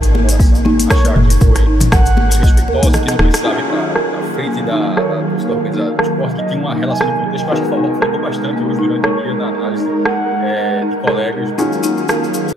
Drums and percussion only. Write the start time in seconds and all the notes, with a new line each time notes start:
0.03 closed hi-hat, cabasa
0.15 muted conga, high conga
0.29 closed hi-hat, cabasa
0.40 kick, cabasa
0.55 cabasa
0.65 muted conga, high conga
0.80 closed hi-hat, high conga, cabasa
0.90 kick, cross-stick, cabasa
1.04 closed hi-hat, muted conga, high conga, cabasa
1.16 mid tom, high conga
1.30 closed hi-hat, cabasa
1.41 kick, mid tom, muted conga, cabasa
1.55 cross-stick, closed hi-hat, cabasa
1.81 closed hi-hat, mid tom, muted conga, low conga, cabasa
1.92 kick, cross-stick, low conga, cabasa
2.06 closed hi-hat, cabasa
2.17 muted conga, high conga
2.31 closed hi-hat, cabasa
2.43 kick, high conga, cabasa
2.57 closed hi-hat, cabasa
2.68 muted conga
2.83 kick, closed hi-hat, high conga, cabasa
2.93 cross-stick, low conga, cabasa
3.08 cross-stick, closed hi-hat, muted conga, cabasa
3.19 cross-stick, high conga
3.34 cross-stick, closed hi-hat, cabasa
3.96 cross-stick
4.97 cross-stick
5.99 cross-stick
7.01 cross-stick
8.02 cross-stick
9.04 cross-stick
10.05 cross-stick
11.07 cross-stick
11.59 cabasa
11.73 cabasa
11.83 cabasa
11.97 cabasa
12.09 cross-stick, cabasa
12.24 cabasa
12.34 cabasa
12.48 cabasa